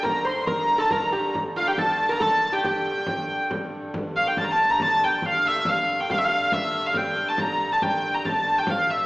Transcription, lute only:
\new Staff \with { instrumentName = "Lute" } { \time 3/4 \key g \dorian \tempo 4 = 139 bes'8 c''8 bes'8. a'16 bes'8 g'8 | r8 f'16 g'16 a'8. bes'16 a'8. g'16 | g'2 r4 | r2. |
r2. | r2. | r2. | }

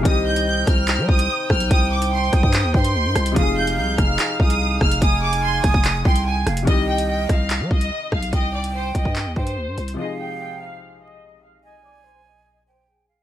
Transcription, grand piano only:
\new Staff \with { instrumentName = "Grand piano" } { \clef bass \time 4/4 \key c \minor \tempo 4 = 145 <c ees g ees' g'>1~ | <c ees g ees' g'>1 | <c f aes ees' aes'>1~ | <c f aes ees' aes'>1 |
<c ees g ees' g'>1~ | <c ees g ees' g'>1 | <c f aes ees' aes'>1~ | <c f aes ees' aes'>1 | }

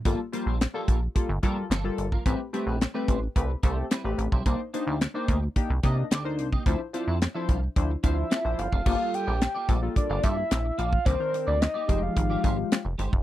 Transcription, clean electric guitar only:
\new Staff \with { instrumentName = "Clean electric guitar" } { \time 4/4 \key g \dorian \tempo 4 = 109 <f bes f' a'>16 r16 <f bes f' bes'>16 <f bes f' a'>16 r16 <f bes f' a'>16 <f bes f' bes'>16 r8. <f bes f' bes'>16 r16 <f bes f' a'>16 r8 <f bes f' bes'>16 | <g c' e' b'>16 r16 <g c' e' c''>16 <g c' e' b'>16 r16 <g c' e' b'>16 <g c' e' c''>16 r8. <g c' e' c''>16 r16 <g c' e' b'>16 r8 <g c' e' c''>16 | <bes ees' g' d''>16 r16 <bes ees' g' ees''>16 <bes ees' g' d''>16 r16 <bes ees' g' d''>16 <bes ees' g' ees''>16 r8. <bes ees' g' ees''>16 r16 <bes ees' g' d''>16 r8 <bes ees' g' ees''>16 | <c' f' a' e''>16 r16 <c' f' a' f''>16 <c' f' a' e''>16 r16 <c' f' a' e''>16 <c' f' a' f''>16 r8. <c' f' a' f''>16 r16 <c' f' a' e''>16 r8 <c' f' a' f''>16 |
\key f \dorian <bes f' a' d''>16 r8 <bes f' a' d''>16 r16 <bes f' a' d''>16 <bes f' a' d''>16 r8 <bes f' a' f''>16 <bes f' a' d''>16 r8. <bes f' a' d''>16 r16 | <bes ees' g' d''>16 r8 <bes ees' g' d''>16 r16 <bes ees' g' d''>16 <aes ees' g' c''>16 r8 <aes ees' g' d''>16 <aes ees' g' c''>16 r8. <aes ees' g' c''>16 r16 | }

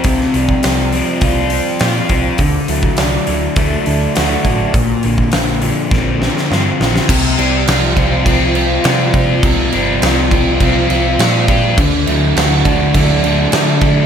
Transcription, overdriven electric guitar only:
\new Staff \with { instrumentName = "Overdriven electric guitar" } { \clef bass \time 4/4 \key d \minor \tempo 4 = 102 <c f c' f'>8 f8 f8 c'8 f'8 f8 f'8 c'8 | d8 fis8 d8 fis8 a8 d8 a8 fis8 | bes,8 d8 d8 f8 c'8 d8 c'8 f8 | c8 c'8 f8 f'8 c'8 f'8 f8 f'8 |
c8 c'8 f8 f'8 c'8 f'8 f8 f'8 | d8 fis8 d8 a8 fis8 a8 d8 a8 | }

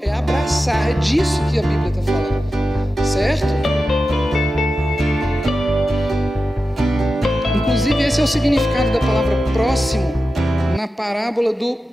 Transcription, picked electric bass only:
\new Staff \with { instrumentName = "Picked electric bass" } { \clef bass \time 4/4 \key d \dorian \tempo 4 = 134 d,4 d,8 d,8 d,8 d,8 d,8 d,8 | g,,4 g,,8 g,,8 g,,8 g,,8 g,,8 cis,8 | d,8 d,8 d,8 d,8 d,8 d,8 d,8 f,,8 | g,,8 g,,8 g,,8 g,,8 g,,8 g,,8 b,,4 |
a,,8 a,,8 a,,8 a,,8 a,,8 a,,8 a,,8 a,,8 | c,8 c,8 c,8 c,8 c,8 c,8 e,4 | }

